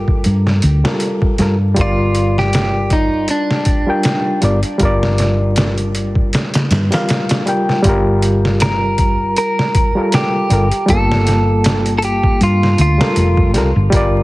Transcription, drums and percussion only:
0.08 kick
0.24 closed hi-hat
0.47 snare
0.62 closed hi-hat
0.85 snare
1.00 closed hi-hat
1.22 kick
1.38 snare, closed hi-hat
1.76 kick, closed hi-hat
2.15 closed hi-hat
2.38 snare
2.53 snare, closed hi-hat
2.90 kick, closed hi-hat
3.28 closed hi-hat
3.51 snare
3.65 kick, closed hi-hat
4.03 snare, closed hi-hat
4.42 closed hi-hat
4.63 closed hi-hat
4.79 kick, closed hi-hat
5.03 snare
5.18 snare, closed hi-hat
5.56 snare, closed hi-hat
5.78 closed hi-hat
5.95 closed hi-hat
6.15 kick
6.33 snare, closed hi-hat
6.54 snare, closed hi-hat
6.71 snare, closed hi-hat
6.92 snare, closed hi-hat
7.09 snare, closed hi-hat
7.29 snare, closed hi-hat
7.47 closed hi-hat
7.69 snare
7.84 kick, closed hi-hat
8.22 closed hi-hat
8.45 snare
8.60 snare, closed hi-hat
8.98 kick, closed hi-hat
9.37 closed hi-hat
9.59 snare
9.75 kick, closed hi-hat
10.12 snare, closed hi-hat
10.50 closed hi-hat
10.71 closed hi-hat
10.88 kick, closed hi-hat
11.12 snare
11.27 snare, closed hi-hat
11.64 snare, closed hi-hat
11.86 closed hi-hat
12.02 closed hi-hat
12.23 kick
12.41 closed hi-hat
12.63 snare
12.78 closed hi-hat
13.01 snare
13.16 closed hi-hat
13.37 kick
13.54 snare, closed hi-hat
13.92 kick, closed hi-hat

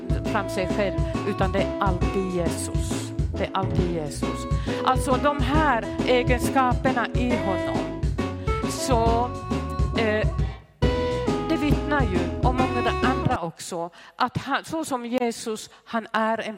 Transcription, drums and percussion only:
0.10 kick, closed hi-hat
0.25 snare, closed hi-hat
0.53 closed hi-hat
0.69 snare, closed hi-hat
0.98 kick, closed hi-hat
1.14 snare, closed hi-hat
1.42 kick, closed hi-hat
1.57 snare, closed hi-hat
1.86 kick, closed hi-hat
2.01 kick, snare, closed hi-hat
2.30 closed hi-hat
2.46 snare, closed hi-hat
2.74 kick, closed hi-hat
2.90 snare, closed hi-hat
3.19 kick, closed hi-hat
3.35 snare
3.63 mid tom
3.70 floor tom
3.78 kick, snare, splash
4.06 closed hi-hat
4.22 snare, closed hi-hat
4.51 kick, closed hi-hat
4.67 snare, closed hi-hat
4.95 kick, closed hi-hat
5.10 snare, closed hi-hat
5.39 kick, closed hi-hat
5.54 kick, snare, closed hi-hat
5.83 closed hi-hat
5.99 snare, closed hi-hat
6.27 kick, closed hi-hat
6.43 snare, closed hi-hat
6.71 kick, closed hi-hat
6.86 snare, closed hi-hat
7.15 kick, closed hi-hat
7.30 snare, closed hi-hat
7.45 snare
7.58 closed hi-hat
7.74 snare, closed hi-hat
8.03 kick, closed hi-hat
8.18 snare, closed hi-hat
8.47 kick, closed hi-hat
8.62 snare, closed hi-hat
8.91 kick, closed hi-hat
9.06 kick, snare, closed hi-hat
9.21 snare
9.35 closed hi-hat
9.50 snare, closed hi-hat
9.79 kick, closed hi-hat
9.95 snare, closed hi-hat
10.23 kick, closed hi-hat
10.38 kick, crash
10.83 kick, snare, crash
10.98 snare
11.11 closed hi-hat
11.27 snare, closed hi-hat
11.56 closed hi-hat
11.70 kick, snare, closed hi-hat
11.99 kick, closed hi-hat
12.15 snare, closed hi-hat
12.43 kick, closed hi-hat
12.58 snare, closed hi-hat
12.87 closed hi-hat
13.02 snare, closed hi-hat
13.31 closed hi-hat

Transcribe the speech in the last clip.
fram sig själv, utan det är alltid Jesus. Det är alltid Jesus. Alltså de här egenskaperna i honom, så eh, det vittnar ju om många andra också, att han, så som Jesus, han är en